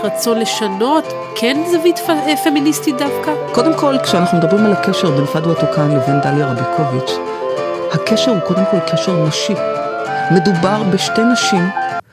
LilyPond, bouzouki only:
\new Staff \with { instrumentName = "Bouzouki" } { \time 6/8 \key f \lydian \tempo 4. = 120 <g, e c' g'>8 <g, e c' g'>16 <e c' g'>8 <e c' g'>16 <g, e c' g'>8 <g, e c' g'>16 <e c' g'>8 <e c' g'>16 | <c f a f'>8 <c f a f'>16 <f a f'>8 <f a f'>16 <c f a f'>8 <c f a f'>16 <f a f'>8 <f a f'>16 | <g, d b g'>8 <g, d b g'>16 <d b g'>8 <d b g'>16 <g, d b g'>8 <g, d b g'>16 <d b g'>8 <d b g'>16 | <g, d b g'>8 <g, d b g'>16 <d b g'>8 <d b g'>16 <g, d b g'>8 <g, d b g'>16 <d b g'>8 <d b g'>16 |
<c f a f'>8 <c f a f'>16 <f a f'>8 <f a f'>16 <c f a f'>8 <c f a f'>16 <f a f'>8 <f a f'>16 | <g, e c' e'>8 <g, e c' e'>16 <e c' e'>8 <e c' e'>16 <g, e c' e'>8 <g, e c' e'>16 <e c' e'>8 <e c' e'>16 | <a, f c' f'>8 <a, f c' f'>16 <f c' f'>8 <f c' f'>16 <a, f c' f'>8 <a, f c' f'>16 <f c' f'>8 <f c' f'>16 | <a, f c' f'>8 <a, f c' f'>16 <f c' f'>8 <f c' f'>16 <a, f c' f'>8 <a, f c' f'>16 <f c' f'>8 <f c' f'>16 |
<g, e c' e'>8 <g, e c' e'>16 <e c' e'>8 <e c' e'>16 <g, e c' e'>8 <g, e c' e'>16 <e c' e'>8 <e c' e'>16 | <a, f a d'>8 <a, f a d'>16 <f a d'>8 <f a d'>16 <a, f a d'>8 <a, f a d'>16 <f a d'>8 <f a d'>16 | <g, d b d'>8 <g, d b d'>16 <d b d'>8 <d b d'>16 <g, d b d'>8 <g, d b d'>16 <d b d'>8 <d b d'>16 | <a, f c' f'>16 <f c' f'>8 <f c' f'>16 <a, f c' f'>8 <a, f c' f'>16 <f c' f'>8 <f c' f'>16 <a, f c' f'>8 | }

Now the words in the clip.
רצון לשנות? כן זווית פ... אה, פמיניסטית דווקא? קודם כל, כשאנחנו מדברים על הקשר בין פדווה טוקאן לבין דליה רביקוביץ', הקשר הוא קודם כל קשר נשי. מדובר בשתי נשים